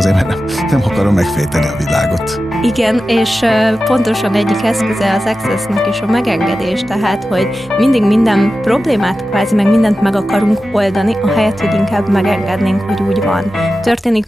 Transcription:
Already playing: D2 E5
0.25 A4
0.41 E4
0.57 F3 A5
0.74 C5
0.89 A3
1.06 F4
1.22 A5
1.54 C3 D5
1.87 E5
2.19 A4
2.36 E4
2.51 F3 A5
2.68 C5
2.84 A2 A3
3.01 G4
3.17 G5
3.49 C3 C5
3.81 D5
4.14 G4
4.30 E4
4.47 G3 G5
4.63 C5
4.79 A3
4.95 G4
5.12 G5
5.44 C3 C5
5.76 D5
6.09 G4
6.25 E4
6.41 G3 G5
6.57 C5
6.73 C2 B3
6.90 G4
7.06 G5
7.22 B4
7.38 C3 C5
7.70 D5
8.03 G4
8.19 E4
8.35 G3 G5
8.52 C5
8.68 B3
8.84 G4
9.00 G5
9.16 B4
9.32 C3 C5
9.65 D5
9.98 G4
10.14 E4
10.30 G3 G5
10.46 C5
10.62 G2 B3
10.79 G4
10.95 G5
11.11 B4
11.27 D3 D5
11.60 E3 E5
11.93 G4
12.09 F#4
12.24 G3 G5
12.41 D5
12.57 B3
12.74 G4
12.89 G5
13.06 B4
13.22 D3 D5
13.54 E3 E5
13.87 G4

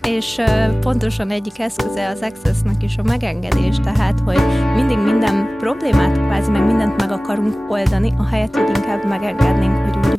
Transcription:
Already playing: C#4 D4 F#4 A4 B4 D5
0.04 cajon slap
0.28 cajon slap
0.47 A1 G3 B3 D4, cajon bass
0.90 cajon slap
1.16 cajon slap
1.35 cajon slap
1.78 G3 B3 D4, cajon slap
2.01 cajon slap
2.22 cajon slap
2.45 A1, cajon bass
2.66 cajon slap
2.91 cajon slap
3.08 cajon bass
3.31 cajon slap
3.51 B1 D3 A3 C#4, cajon slap
3.75 cajon slap
3.95 A#1, cajon bass
4.17 cajon slap
4.35 B1 C#4 D4 E4 A4, cajon bass
4.64 cajon slap
4.83 cajon slap
5.05 C#4 D4 E4 A4
5.27 cajon slap
5.49 cajon slap
5.70 cajon slap
5.93 C#2 C#4 D4 E4 A4, cajon bass
6.14 cajon slap
6.39 cajon slap
6.55 C#4 D4 E4 F#4, cajon slap
7.00 cajon slap
7.23 cajon slap
7.45 cajon slap
7.86 B1, cajon bass
8.12 cajon slap
8.31 cajon slap
8.54 C#4 D4 E4 A4
8.75 cajon slap
8.97 cajon slap
9.18 cajon slap
9.39 B1 C#4 D4 E4 A4, cajon bass
9.62 cajon slap
9.86 cajon slap
10.03 C#4 D4 E4 A4, cajon bass

